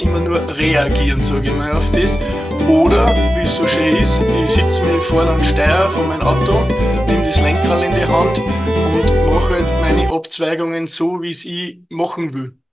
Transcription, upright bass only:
X:1
M:4/4
L:1/8
Q:"Swing" 1/4=214
K:Em
V:1 name="Upright bass" clef=bass
E,,4 C,,2 B,,,2 | A,,,4 E,,,4 | E,,4 B,,,4 | E,,4 B,,,4 |
E,,4 B,,,4 | E,,4 C,,2 B,,,2 | A,,,4 E,,4 | A,,,4 E,,4 |
E,,,4 B,,,4 |]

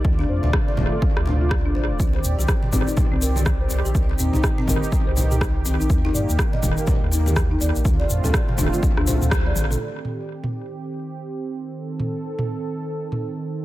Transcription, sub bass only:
X:1
M:4/4
L:1/16
Q:"Swing 16ths" 1/4=123
K:Cdor
V:1 name="Sub bass" clef=bass
D,,2 F,, D,, z2 D,,, z2 D,,4 C,, A,,, D,,, | C,,2 E,, C,, z2 G,,, z2 C,,4- C,, C,, B,,, | C,,2 E,, C,, z2 G,,, z2 C,,4- C,, C,, B,,, | E,,2 G,, E,, z2 E,,, z2 E,,4- E,, E,, B,,, |
D,,2 F,, D,, z2 D,,, z2 D,, C,, D,,3 A,,,2 | z16 | z16 |]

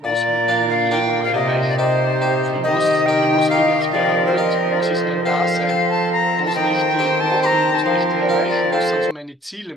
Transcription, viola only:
X:1
M:3/4
L:1/8
Q:1/4=138
K:Bb
V:1 name="Viola"
B6 | G2 G4 | G2 G4 | B4 A z |
A6 | c6 | B4 A2 |]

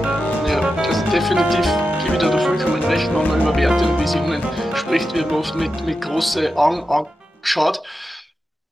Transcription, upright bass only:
X:1
M:4/4
L:1/8
Q:1/4=206
K:Ab
V:1 name="Upright bass" clef=bass
=A,,,3 =E,,2 A,,, _A,,,2- | A,,,3 E,,3 E,,2- | E,,3 A,,,2 C,, D,,2 | D,,3 F,,3 B,,,2 |
z3 E,,2 E,, D,,2 | z3 F,,3 B,,,2 | z3 E,,2 D,, E,,2 |]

